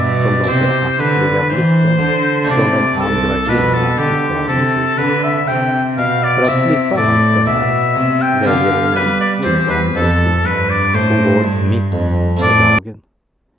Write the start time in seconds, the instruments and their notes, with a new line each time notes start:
Already playing: harpsichord B2 C4 E4 G4, cello B2, oboe D5
0.44 harpsichord C4 E4 G4
0.48 harpsichord C3, cello C3, oboe C5
0.99 harpsichord D3, cello D3, oboe B4
1.49 harpsichord E3, cello E3, oboe C5
1.99 harpsichord D3, cello D3
2.44 harpsichord A3 D4 F4
2.49 harpsichord C3, cello C3, oboe D5
2.98 harpsichord C2, cello C2, oboe A4
3.45 harpsichord B2 D4 F4, cello B2
3.49 oboe B4
3.74 oboe A4
3.98 harpsichord D3, cello D3, oboe G4
4.48 cello C3, harpsichord C3, oboe A4
4.97 cello D3, harpsichord D3, oboe B4
5.23 oboe E5
5.48 cello C3, harpsichord C3, oboe G5
5.97 cello B2, harpsichord B2, oboe F5
6.23 oboe D5
6.44 cello C3, harpsichord C3 C4 E4, oboe E5
6.97 harpsichord A2, cello A2, oboe D5
7.46 harpsichord B2, cello B2, oboe E5
7.96 cello C3, harpsichord C3
8.22 oboe G5
8.43 cello D3, harpsichord D3 B3 G4, oboe F5
8.95 cello G3, harpsichord G3, oboe B4
9.20 oboe D5
9.42 harpsichord E2 C4 G4, cello E2, oboe C5
9.70 oboe B4
9.95 cello F2, harpsichord F2, oboe A4
10.44 harpsichord G2, cello G2, oboe B4
10.70 oboe D5
10.94 cello A2, harpsichord A2, oboe C5
11.43 cello G2, harpsichord G2
11.92 cello F2, harpsichord F2
12.37 harpsichord A3 C4 F4
12.41 harpsichord A2, cello A2, oboe D5